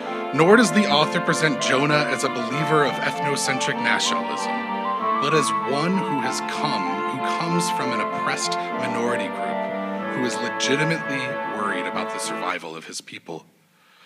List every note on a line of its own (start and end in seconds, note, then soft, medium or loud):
0.01 1.23 A3 soft
0.01 1.23 F4 soft
0.01 1.24 A4 soft
0.05 0.33 F2 soft
0.05 0.13 F2 soft
0.05 0.35 A3 soft
0.05 0.36 F4 soft
0.05 0.35 A4 soft
0.05 0.13 G5 medium
0.36 0.64 F2 soft
0.36 0.45 F2 soft
0.36 0.66 A3 soft
0.36 0.67 F4 soft
0.36 0.66 A4 soft
0.36 0.54 F5 medium
0.52 0.68 E5 medium
0.67 0.75 F2 soft
0.67 0.95 F2 soft
0.67 0.97 A3 soft
0.67 0.98 F4 soft
0.67 0.97 A4 soft
0.67 0.97 D5 medium
0.98 1.06 F2 soft
0.98 1.26 F2 soft
0.98 1.28 A3 soft
0.98 1.29 F4 soft
0.98 1.28 A4 soft
0.98 1.30 C5 medium
1.24 2.46 B3 soft
1.24 2.47 F4 soft
1.24 2.48 D5 soft
1.24 1.61 D5 medium
1.29 1.37 D2 medium
1.29 1.57 D2 soft
1.29 1.58 B3 soft
1.29 1.59 F4 soft
1.29 1.59 D5 soft
1.59 1.67 D2 soft
1.59 1.87 D2 soft
1.59 1.89 B3 soft
1.59 1.90 F4 soft
1.59 1.90 D5 soft
1.59 1.75 E5 medium
1.76 1.82 F5 medium
1.90 1.98 D2 medium
1.90 2.18 D2 soft
1.90 2.20 B3 soft
1.90 2.21 F4 medium
1.90 2.21 D5 soft
2.21 2.29 D2 medium
2.21 2.49 D2 soft
2.21 2.51 B3 soft
2.21 2.52 F4 soft
2.21 2.51 D5 soft
2.37 2.43 E5 medium
2.48 2.59 F2 medium
2.48 3.70 A3 soft
2.48 3.70 A4 soft
2.48 3.71 D5 soft
2.52 2.80 F2 soft
2.52 2.82 A3 medium
2.52 2.82 A4 soft
2.52 2.82 D5 medium
2.52 2.84 F5 medium
2.82 2.90 F2 medium
2.82 3.10 F2 soft
2.82 3.12 A3 soft
2.82 3.13 A4 soft
2.82 3.13 D5 soft
2.82 2.98 G5 medium
2.98 3.04 A5 medium
3.13 3.21 F2 medium
3.13 3.41 F2 soft
3.13 3.44 A3 soft
3.13 3.44 A4 soft
3.13 3.43 D5 soft
3.13 3.20 F5 medium
3.44 3.52 F2 medium
3.44 3.72 F2 soft
3.44 3.75 A3 soft
3.44 3.75 A4 soft
3.44 3.74 D5 soft
3.44 3.59 G5 medium
3.61 3.67 A5 medium
3.71 4.93 A#3 soft
3.71 4.94 G4 soft
3.71 4.95 D5 soft
3.75 3.83 G2 medium
3.75 4.03 G2 soft
3.75 4.05 A#3 medium
3.75 4.06 G4 soft
3.75 4.05 D5 soft
3.75 4.08 A#5 medium
4.06 4.14 G2 medium
4.06 4.34 G2 soft
4.06 4.36 A#3 soft
4.06 4.36 G4 soft
4.06 4.36 D5 soft
4.06 4.22 C6 medium
4.22 4.37 A#5 medium
4.37 4.65 G2 soft
4.37 4.45 G2 medium
4.37 4.67 A#3 soft
4.37 4.67 G4 medium
4.37 4.67 D5 soft
4.37 4.70 A5 medium
4.68 4.96 G2 soft
4.68 4.76 G2 medium
4.68 4.99 A#3 soft
4.68 4.99 G4 soft
4.68 4.99 D5 soft
4.68 4.87 A#5 medium
4.85 5.00 C6 medium
4.95 6.18 A3 soft
4.95 6.18 E4 soft
4.95 6.19 A4 soft
4.99 5.27 A2 soft
4.99 5.07 A2 medium
4.99 5.29 A3 medium
4.99 5.30 E4 medium
4.99 5.30 A4 medium
4.99 5.17 C#6 medium
5.16 5.32 D6 medium
5.30 5.58 A2 soft
5.30 5.38 A2 medium
5.30 5.60 A3 soft
5.30 5.61 E4 medium
5.30 5.61 A4 medium
5.30 5.61 C#6 medium
5.61 5.89 A2 soft
5.61 5.69 A2 medium
5.61 5.92 A3 medium
5.61 5.92 E4 soft
5.61 5.92 A4 soft
5.61 5.69 A5 medium
5.92 6.00 A2 medium
5.92 6.21 A2 soft
5.92 6.22 A3 soft
5.92 6.24 E4 soft
5.92 6.22 A4 soft
5.92 6.09 A#5 medium
6.08 6.23 A5 medium
6.19 7.42 A3 soft
6.19 7.43 F4 soft
6.19 7.44 A4 soft
6.23 6.31 D2 medium
6.23 6.52 D2 medium
6.23 6.54 A3 medium
6.23 6.55 F4 soft
6.23 6.53 A4 medium
6.23 6.30 G5 medium
6.54 6.63 D2 medium
6.54 6.83 D2 medium
6.54 6.85 A3 soft
6.54 6.86 F4 medium
6.54 6.85 A4 soft
6.54 6.61 F5 medium
6.71 6.85 A5 medium
6.85 7.14 D2 soft
6.85 6.94 D2 medium
6.85 7.16 A3 soft
6.85 7.17 F4 medium
6.85 7.16 A4 soft
6.85 6.93 G5 medium
7.17 7.45 D2 soft
7.17 7.25 D2 medium
7.17 7.48 A3 soft
7.17 7.47 F4 medium
7.17 7.48 A4 soft
7.17 7.33 F5 medium
7.44 8.68 A3 soft
7.44 8.68 F4 soft
7.44 8.69 A4 soft
7.48 7.77 F2 soft
7.48 7.57 F2 medium
7.48 7.79 A3 medium
7.48 7.79 F4 medium
7.48 7.78 A4 soft
7.48 7.82 A5 medium
7.79 8.08 F2 soft
7.79 7.88 F2 medium
7.79 8.09 A3 soft
7.79 8.10 F4 medium
7.79 8.10 A4 soft
7.79 7.97 D5 medium
7.96 8.10 E5 medium
8.11 8.39 F2 soft
8.11 8.19 F2 medium
8.11 8.41 A3 medium
8.11 8.41 F4 medium
8.11 8.41 A4 soft
8.11 8.17 F5 medium
8.27 8.33 G5 medium
8.42 8.70 F2 soft
8.42 8.50 F2 medium
8.42 8.73 A3 soft
8.42 8.73 F4 soft
8.42 8.73 A4 soft
8.42 8.76 F5 medium
8.68 9.93 A#3 soft
8.68 9.94 D4 soft
8.68 9.95 G4 soft
8.73 9.01 G2 soft
8.73 8.82 G2 medium
8.73 9.04 G3 medium
8.73 9.04 D4 soft
8.73 9.03 A#4 soft
8.73 9.04 E5 medium
9.05 9.33 G2 soft
9.05 9.13 G2 medium
9.05 9.35 G3 soft
9.05 9.35 D4 soft
9.05 9.34 A#4 soft
9.05 9.36 D5 medium
9.36 9.65 G2 soft
9.36 9.44 G2 medium
9.36 9.67 G3 soft
9.36 9.67 D4 medium
9.36 9.66 A#4 soft
9.36 9.54 F5 medium
9.52 9.86 E5 medium
9.67 9.96 G2 soft
9.67 9.76 G2 medium
9.67 9.99 G3 soft
9.67 9.99 D4 soft
9.67 9.99 A#4 soft
9.85 10.00 D5 medium
9.95 12.49 A3 soft
9.95 12.50 E4 soft
10.00 10.08 A2 medium
10.00 10.29 A2 soft
10.00 10.31 E3 medium
10.00 10.31 A3 medium
10.00 10.31 A4 soft
10.00 12.20 C#5 medium
10.32 10.40 A2 medium
10.32 10.61 A2 soft
10.32 10.62 E3 soft
10.32 10.63 A3 soft
10.32 10.63 A4 soft
10.64 10.72 A2 medium
10.64 10.93 A2 soft
10.64 10.95 E3 soft
10.64 10.95 A3 soft
10.64 10.95 A4 soft
10.96 11.04 A2 soft
10.96 11.25 A2 soft
10.96 11.27 E3 soft
10.96 11.28 A3 soft
10.96 11.27 A4 soft
11.28 11.36 A2 soft
11.28 11.57 A2 soft
11.28 11.59 E3 soft
11.28 11.60 A3 soft
11.28 11.59 A4 soft
11.60 11.89 A2 soft
11.60 11.68 A2 medium
11.60 11.91 E3 soft
11.60 11.91 A3 soft
11.60 11.91 A4 soft
11.92 12.00 A2 soft
11.92 12.21 A2 soft
11.92 12.23 E3 soft
11.92 12.23 A3 soft
11.92 12.23 A4 soft
12.24 12.32 A2 soft
12.24 12.50 A2 soft
12.24 12.50 E3 soft
12.24 12.50 A3 soft
12.24 12.50 A4 medium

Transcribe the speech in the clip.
Nor does the author present Jonah as a believer of ethnocentric nationalism, but as one who has come, who comes from an oppressed minority group, who is legitimately worried about the survival of his people.